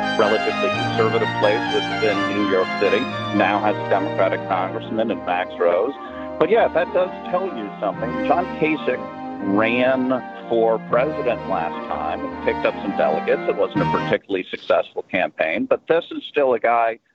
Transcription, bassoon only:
Already playing: G#3
0.73 A#3
1.67 G3
2.14 F3
3.61 G3
4.61 F3
5.10 D#4
5.58 G4
6.06 D#4
6.53 D4
7.48 C4
9.41 A#3
10.90 D#4
11.39 C4
12.34 A#3
12.81 C4
13.76 A#3

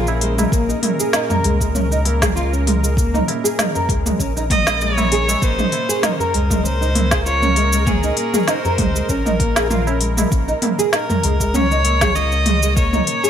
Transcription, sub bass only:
Already playing: A#1
0.52 A#1
1.44 C#2
3.89 C#2
4.19 A#1
5.42 A#1
6.34 C#2
8.79 C#2
9.09 A#1
10.32 A#1
11.24 C#2

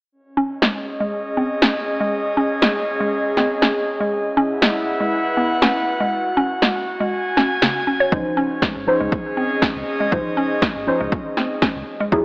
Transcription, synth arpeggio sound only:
0.37 C#4
0.62 G#3
1.00 G#3
1.37 C4
1.62 C#4
2.00 G#3
2.37 C#4
2.62 G#3
3.00 G#3
3.37 C4
3.62 C#4
4.00 G#3
4.37 C#4
4.62 G#3
5.00 G#3
5.37 B3
5.62 C#4
6.00 G#3
6.37 C#4
6.62 G#3
7.00 G#3
7.37 C#4
7.62 C#3
7.87 C#4
8.00 C#5
8.37 C#4
8.62 G#3
9.00 G#3
9.37 C4
9.62 C#4
10.00 G#3
10.37 C#4
10.62 G#3
11.01 G#3
11.37 C4
11.62 C#4
12.00 G#3

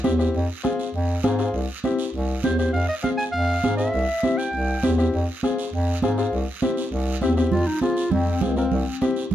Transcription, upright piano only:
0.04 C4 E4 G4
0.19 C4 E4 G4
0.63 C4 F4 G#4
1.24 C4 F4 G#4
1.39 C4 F4 G#4
1.84 C4 E4 G4
2.44 C4 E4 G4
2.58 C4 E4 G4
3.03 C4 F4 G#4
3.63 C4 F4 G#4
3.78 C4 F4 G#4
4.23 C4 E4 G4
4.83 C4 E4 G4
4.98 C4 E4 G4
5.43 C4 F4 G#4
6.03 C4 F4 G#4
6.18 C4 F4 G#4
6.62 C4 E4 G4
7.22 C4 E4 G4
7.37 C4 E4 G4
7.82 C4 F4 G#4
8.41 C4 F4 G#4
8.57 C4 F4 A#4
9.01 C4 E4 G4

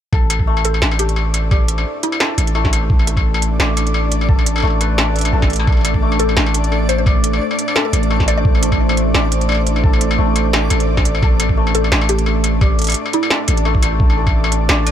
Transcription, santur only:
0.12 A4
0.47 A3
0.65 C5
0.99 A4
1.51 D5
2.21 A4
2.55 A3
2.72 C5
3.07 A4
3.59 D5
4.29 A4
4.63 A3
4.81 B4
5.15 E5
5.33 A4
5.67 A4
6.02 A3
6.20 C5
6.54 A4
7.06 D5
7.75 A4
8.10 A3
8.27 C5
8.62 A4
9.14 D5
9.83 A4
10.18 A3
10.36 C5
10.70 A4
11.22 A4
11.57 A3
11.75 C5
12.09 A4
12.61 D5
13.31 A4
13.65 A3
13.83 C5
14.17 A4
14.69 D5

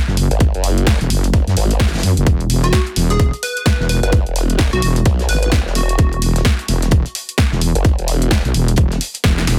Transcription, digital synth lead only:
2.64 F#4
3.11 G#4
3.43 B4
3.90 B4
4.03 B4
4.73 F#4
5.29 B4
5.43 B4
5.75 F#4

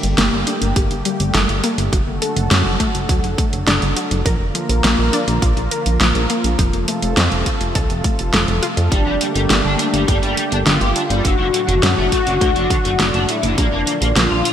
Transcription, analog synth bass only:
0.03 G1
0.18 G1
0.32 G1
0.62 G1
0.76 G1
0.91 G1
1.20 G1
1.34 G1
1.49 G1
1.78 G1
1.93 F#1
2.07 F#1
2.36 F#1
2.51 F#2
2.66 F#1
2.95 F#1
3.09 D2
3.24 F#1
3.53 F#1
3.67 F#1
3.82 F#1
4.11 F#1
4.26 A#1
4.40 F1
4.69 A#1
4.84 A#1
4.99 A#1
5.28 A#1
5.42 A#1
5.57 A#1
5.86 A#1
6.01 A#1
6.15 A#1
6.44 A#1
6.59 F1
6.73 F1
7.03 F1
7.17 F2
7.32 F1
7.61 F1
7.75 C2
7.90 F1
8.19 F1
8.34 F1
8.48 F1
8.77 F2
8.92 G1
9.06 F1
9.35 G1
9.50 G1
9.65 G1
9.94 G1
10.08 G1
10.23 G1
10.52 G1
10.66 G1
10.81 G1
11.10 G1
11.25 F#1
11.39 F#1
11.68 F#1
11.83 F#2
11.98 F#1
12.27 F#1
12.41 D2
12.56 F#1
12.85 F#1
13.00 F#1
13.14 F#1
13.43 F#1
13.58 A#1
13.72 F1
14.02 A#1
14.16 A#1
14.31 A#1

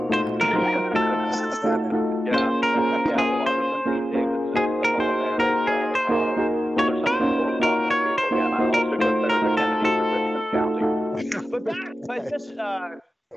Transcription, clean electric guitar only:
0.13 C5
0.41 A#4
0.96 A4
2.34 C5
2.63 A#4
3.18 G#4
3.46 C5
4.56 G#4
4.84 A#4
5.00 C5
5.40 A#4
5.67 G#4
5.95 C5
6.79 C#5
7.07 C5
7.63 A#4
7.90 C#5
8.18 C5
8.74 A#4
9.01 C5
9.30 A#4
9.57 A4
9.85 A4

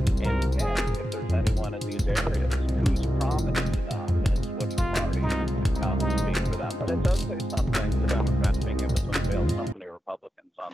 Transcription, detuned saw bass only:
Already playing: C2
0.60 F1
1.29 F2
1.40 D#1
1.47 F1
1.99 F1
2.34 C2
3.39 F1
4.09 F2
4.19 D#1
4.26 F1
4.78 F1
5.13 C2
6.18 F1
6.88 F2
6.98 D#1
7.05 F1
7.57 F1
7.92 C2
8.97 F1
9.32 F1
9.42 F2

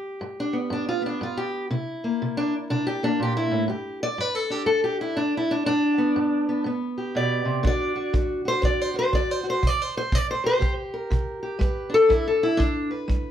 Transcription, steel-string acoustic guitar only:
Already playing: G2 G4
0.21 G2
0.40 D4
0.53 B3
0.70 G2 D4
0.89 F4
1.02 B3
1.06 D4
1.21 G2 F4
1.37 G4
1.71 C3 E4
2.04 A#3
2.22 C3
2.37 D4
2.70 C3 D4
2.87 G4
3.03 A#3 D4
3.20 A#2 G4
3.37 E4
3.51 A2
3.68 G2 G4
4.03 D5
4.18 G2 B4
4.35 A4
4.50 D4 G4
4.66 G2 A4
4.84 G4
5.01 E4
5.16 G2 D4
5.37 E4
5.51 D4
5.66 G2 D4
5.98 B3
6.16 G2
6.49 B3
6.64 G2 B3
6.98 G4
7.15 B2 D5
7.45 C3
7.63 D3 D4 F#4
7.67 D5
7.96 F#4
8.13 D3
8.45 F#4 C5
8.62 D3 D5
8.81 C5
8.94 F#4
8.99 C5
9.13 D3 D5
9.31 C5
9.43 F#4
9.50 C5
9.63 C3
9.67 D5
9.82 C5
9.97 C5
10.12 C3 D5
10.31 C5
10.44 G4 C5
10.59 C3 G4
10.94 A#4
11.10 C3
11.43 G4
11.59 G3 B4
11.90 D4
11.94 A4
12.09 G3 E4
12.28 A4
12.43 E4
12.57 G3 D4
12.91 B4
13.08 G3

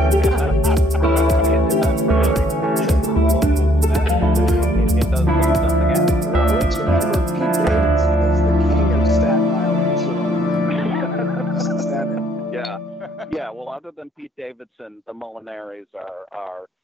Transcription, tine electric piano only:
1.02 E3 A3 C#4
1.15 E3 A3
1.19 C#4
2.08 E3 A3 C#4
2.62 E3 A3 C#4
4.21 F3 D4 E4
5.27 F3 D4 E4
5.40 F3 D4 E5
6.33 F3 D4 E5
6.86 F3 D4 E4
7.40 F3 D4 E4
7.64 F3 D4
7.70 E4

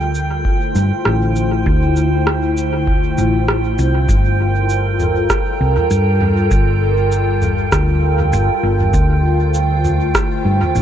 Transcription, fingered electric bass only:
Already playing: D2
0.75 G2
1.06 A1
1.66 D2
3.18 A1
3.79 C2
4.09 G1
5.61 C2
5.91 G2
6.51 G1
7.72 D2
8.33 G1
8.63 G1
8.94 D2
10.45 G2
10.75 A1

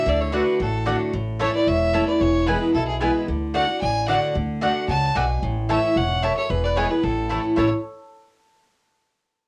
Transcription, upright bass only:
0.06 D2
0.60 A1
1.14 A1
1.67 E1
2.21 E1
2.75 B1
3.28 D2
3.82 A1
4.35 D2
4.88 C#2
5.15 B1
5.42 A1
5.96 E1
6.50 E1
7.03 A1
7.58 A1

